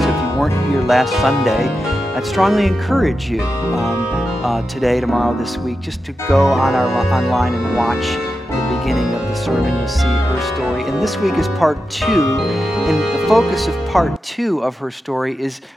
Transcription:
0.01 G#3 D#4 F#4 B4
0.09 E2
0.21 D#2
0.33 B1
0.45 F#2 D#3 G#3 C#4 F#4
0.50 F#3 B3 D#4 G#4
0.82 G#2
0.87 G#3 D#4 F#4 A#4
1.05 muted upright bass stroke
1.11 G#3 D#4 F#4 B4
1.18 A2
1.46 G#3 F4 C5 C#5
1.54 A#2 D#3 G#3 C#4 F4
1.78 muted upright bass stroke
1.84 G#3 C#4 F4 A#4
1.92 G#2
2.20 F3 C4 C#4 G#4
2.27 D#2 C#4
2.32 F3 A#3 G4
2.41 C#2
2.53 A#1
2.65 F2
2.88 G#2 F3 A#3 D#4 A#4
3.01 C2
3.37 A#1 C4 G4 A#4 D#5
3.62 F3 A#3 D#4 G4
3.74 G#1 A#3 D#4 G4 C5
3.98 muted upright bass stroke
4.11 A#1 F3 A#3 D#4 G#4
4.26 G3 C4 D#4 A#4
4.47 B1
4.70 muted upright bass stroke
4.83 C#2
5.08 A3 C4 D#4 F#4
5.20 D#2
5.57 F2
5.93 E2
6.19 D#4 G#4 B4 F#5
6.29 F#2 B3 F#4 G#4 D#5
6.54 F#3 B3 E4 G#4
6.58 B3 F#4 G#4 C#5
6.66 G#2
7.03 F#2
7.29 G#3 D#4 F#4 B4
7.39 F2 F#3 C4 D#4 A4
7.64 A3 C4 D#4 F#4
7.75 D#2
8.12 C#2
8.49 C2 A3 C4 D#4 F#4 A4 C5
8.85 A#1 F3 G#3 A#3 C4 D#4 F4 G#4 C#5
9.09 G#3 C5, muted upright bass stroke
9.13 C#4 F4
9.22 G#1
9.46 F3 G#3 A#3 C#4 D#4 F4 G4 A#4
9.58 C2
9.62 G#3 F4 C5 C#5
9.95 C#2 F5
9.99 C#4 G#4 C5
10.22 C4 F4 G#4 D#5
10.30 D#2 B3 F#4 G4
10.35 C#5
10.59 C#4 F#4 A4 E5
10.67 E2
10.71 C#4 G4 B4 D#5
10.90 G3 B3 C#4 F#4, muted upright bass stroke
11.03 F#2
11.07 B3 F#4 G4 C#5
11.29 G3 B3 C#4 F#4
11.39 G2
11.76 G#2
11.88 G2
12.00 D#2 C4 G4 A#4 D#5
12.13 A#2
12.25 G#2
12.37 G2 D#3 F3 A#3 C4 D#4 G4 G#4
12.49 G#2
12.73 G#3 C#4 G4 A#4, muted upright bass stroke
12.85 G2
13.22 D#2 F3 A#3 D#4 G4
13.58 C#2
13.95 C2 D#3 G#3 C#4 F4

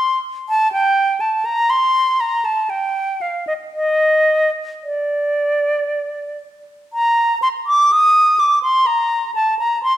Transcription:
Already playing: C6
0.49 A5
0.72 G5
1.20 A5
1.45 A#5
1.70 C6
2.20 A#5
2.45 A5
2.70 G5
3.21 F5
3.47 D#5
3.74 D#5
4.83 D5
6.93 A#5
7.42 C6
7.67 D6
7.92 D#6
8.39 D6
8.63 C6
8.86 A#5
9.35 A5
9.59 A#5
9.83 C6

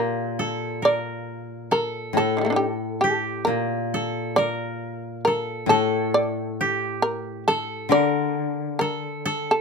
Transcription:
Already playing: A#2 G4 A4 A#4
0.39 A4
0.82 A#4 D5
1.71 A4 A#4
2.13 A2 A4
2.18 A4
2.37 D3 D#3
2.41 G3 A3
2.46 A#3 D4
2.52 D#4 G4
3.01 G4 A4
3.45 A#2 A#4
3.94 A4
4.36 A#4 D5
5.25 A4 A#4
5.66 A2 A4
6.14 D5
6.61 G4
7.02 A#4
7.48 A4
7.89 D3 A#4 D5
8.79 A4 A#4
9.26 A4
9.51 A4

